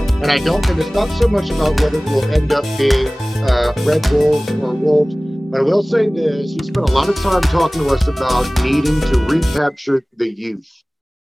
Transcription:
Already playing: string section D5 G5 B5 E6
0.07 analog synth bass E2, tine electric piano E3 G3 B3 D4 G4, clean electric guitar E4, kick, closed hi-hat
0.24 clean electric guitar E5, cross-stick, closed hi-hat
0.37 analog synth bass E1, clean electric guitar B4, open hi-hat
0.52 analog synth bass E1, clean electric guitar A4, closed hi-hat
0.64 analog synth bass E2, clean electric guitar E4, kick, clap, closed hi-hat
0.81 clean electric guitar B4, closed hi-hat, cowbell
0.93 analog synth bass E1, clean electric guitar E5, open hi-hat
1.09 analog synth bass E1, clean electric guitar E4, closed hi-hat
1.22 analog synth bass E2, clean electric guitar E4, kick, closed hi-hat
1.37 tine electric piano E3 G3 B3 D4 G4, clean electric guitar E4, closed hi-hat
1.50 analog synth bass E1, clean electric guitar E4, open hi-hat, cowbell
1.64 analog synth bass E1, clean electric guitar A4, cross-stick, closed hi-hat
1.78 analog synth bass E2, clean electric guitar B4, kick, clap, closed hi-hat
1.94 clean electric guitar B4, closed hi-hat
2.06 analog synth bass A2, string section C5 A5, clean electric guitar A5, open hi-hat
2.22 analog synth bass A2, clean electric guitar A4, closed hi-hat, cowbell
2.34 analog synth bass A1, tine electric piano E3 G3 A3 C4 G4, clean electric guitar A4, kick, closed hi-hat
2.50 clean electric guitar A5, cross-stick, closed hi-hat
2.63 analog synth bass A2, clean electric guitar E5, open hi-hat
2.78 analog synth bass A2, clean electric guitar D5, closed hi-hat
2.91 analog synth bass A1, clean electric guitar A4, kick, clap, closed hi-hat
3.06 clean electric guitar E5, closed hi-hat, cowbell
3.19 analog synth bass A2, clean electric guitar A5, open hi-hat
3.35 analog synth bass A2, clean electric guitar A4, closed hi-hat
3.48 analog synth bass A1, clean electric guitar A4, kick, closed hi-hat
3.64 clean electric guitar A4, closed hi-hat
3.76 analog synth bass A2, tine electric piano E3 G3 A3 C4 B4, clean electric guitar A4, open hi-hat, cowbell
3.92 analog synth bass A2, clean electric guitar D5, cross-stick, closed hi-hat
4.04 analog synth bass A1, tine electric piano E3 G3 A3 C4 G4, clean electric guitar E5, kick, clap, closed hi-hat
4.21 clean electric guitar E5, closed hi-hat
4.32 analog synth bass A2, clean electric guitar A5, open hi-hat
4.48 analog synth bass A2, tine electric piano E3 G3 A3 C4 G4, clean electric guitar A4, closed hi-hat, cowbell
4.61 tine electric piano E3 G3 A3 C4 G4
5.89 tine electric piano E3 G3 A3 C4 G4
6.59 high tom
6.75 mid tom
6.87 analog synth bass E2, tine electric piano E3 G3 B3 D4 G4, clean electric guitar E4, tenor saxophone G4, kick, closed hi-hat, crash, shaker
7.03 clean electric guitar E4, cross-stick, closed hi-hat, shaker
7.16 analog synth bass E1, clean electric guitar E4, open hi-hat, shaker
7.32 analog synth bass E1, clean electric guitar G4, closed hi-hat, shaker
7.44 analog synth bass E2, clean electric guitar E4, kick, clap, closed hi-hat, shaker
7.60 clean electric guitar E4, closed hi-hat, cowbell, shaker
7.72 analog synth bass E1, clean electric guitar E3, tenor saxophone F#4, open hi-hat, shaker
7.88 analog synth bass E1, clean electric guitar E5, closed hi-hat, shaker
8.01 analog synth bass E2, tenor saxophone G4, clean electric guitar E5, kick, closed hi-hat, shaker
8.16 clean electric guitar E5, closed hi-hat, shaker
8.29 analog synth bass E1, tine electric piano E3 G3 B3 D4 B4, clean electric guitar E4, open hi-hat, cowbell, shaker
8.44 analog synth bass E1, clean electric guitar G4, cross-stick, closed hi-hat, shaker
8.57 analog synth bass E2, tine electric piano E3 G3 B3 D4 G4, clean electric guitar E4, kick, clap, closed hi-hat, shaker
8.73 clean electric guitar E4, closed hi-hat, shaker
8.85 analog synth bass E1, clean electric guitar E3, tenor saxophone B4, open hi-hat, shaker
9.01 analog synth bass E1, tine electric piano E3 G3 B3 D4 G4, clean electric guitar E5, closed hi-hat, cowbell, shaker
9.13 analog synth bass E2, tine electric piano E3 G3 B3 D4 G4, clean electric guitar E4, kick, closed hi-hat, shaker
9.29 clean electric guitar E4, cross-stick, closed hi-hat, shaker
9.42 analog synth bass E1, clean electric guitar E4, kick, open hi-hat, shaker

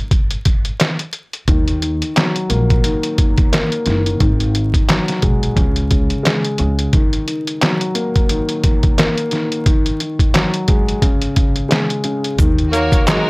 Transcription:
0.11 kick, closed hi-hat
0.31 closed hi-hat
0.45 kick, closed hi-hat
0.65 closed hi-hat
0.80 snare, clap, closed hi-hat
0.99 closed hi-hat
1.13 closed hi-hat
1.33 closed hi-hat
1.48 upright bass D#2, grand piano D#3, kick, closed hi-hat
1.68 closed hi-hat
1.82 grand piano D#3, closed hi-hat
2.02 closed hi-hat
2.16 grand piano F#3, snare, clap, closed hi-hat
2.36 closed hi-hat
2.49 upright bass A#1, grand piano A#3, closed hi-hat
2.70 kick, closed hi-hat
2.84 grand piano D#3, closed hi-hat
3.03 closed hi-hat
3.18 grand piano D#3, kick, closed hi-hat
3.38 kick, closed hi-hat
3.52 grand piano A#3, snare, clap, closed hi-hat
3.72 closed hi-hat
3.86 upright bass F#1, grand piano D#3, snare, closed hi-hat
4.06 closed hi-hat
4.20 upright bass G#1, grand piano D#3, kick, closed hi-hat
4.40 closed hi-hat
4.55 grand piano D#3, closed hi-hat
4.74 kick, closed hi-hat
4.89 grand piano F#3, snare, clap, closed hi-hat
5.08 snare, closed hi-hat
5.22 upright bass B1, grand piano G#3, kick, closed hi-hat
5.43 closed hi-hat
5.56 upright bass C#2, grand piano C#3, kick, closed hi-hat
5.76 closed hi-hat
5.90 grand piano C#3, kick, closed hi-hat
6.10 closed hi-hat
6.23 grand piano G#3, snare, clap, closed hi-hat
6.45 closed hi-hat
6.58 upright bass C#2, grand piano C#3, closed hi-hat
6.79 closed hi-hat
6.93 grand piano D#3, kick, closed hi-hat
7.13 closed hi-hat
7.27 grand piano D#3, closed hi-hat
7.47 closed hi-hat
7.62 grand piano F#3, snare, clap, closed hi-hat
7.81 closed hi-hat
7.95 grand piano A#3, closed hi-hat
8.16 kick, closed hi-hat
8.29 grand piano D#3, closed hi-hat
8.49 closed hi-hat
8.64 grand piano D#3, kick, closed hi-hat
8.83 kick, closed hi-hat
8.98 grand piano A#3, snare, clap, closed hi-hat
9.18 closed hi-hat
9.31 grand piano D#3, snare, closed hi-hat
9.52 closed hi-hat
9.66 grand piano D#3, kick, closed hi-hat
9.86 closed hi-hat
10.00 grand piano D#3, closed hi-hat
10.19 kick, closed hi-hat
10.34 grand piano F#3, snare, clap, closed hi-hat
10.54 closed hi-hat
10.68 grand piano G#3, kick, closed hi-hat
10.88 closed hi-hat
11.02 grand piano C#3, kick, closed hi-hat
11.22 closed hi-hat
11.36 grand piano C#3, kick, closed hi-hat
11.56 closed hi-hat
11.69 grand piano G#3, snare, clap, closed hi-hat
11.90 closed hi-hat
12.04 grand piano C#3, closed hi-hat
12.24 closed hi-hat
12.39 upright bass D#2, grand piano D#3, kick, closed hi-hat, shaker
12.58 closed hi-hat
12.72 grand piano D#3, tenor saxophone A#3, string section F#4 A#4 C#5, closed hi-hat, shaker
12.92 kick, closed hi-hat, shaker
13.06 grand piano F#3, tenor saxophone G#3, string section D#4 F#4 A#4, snare, clap, closed hi-hat, shaker

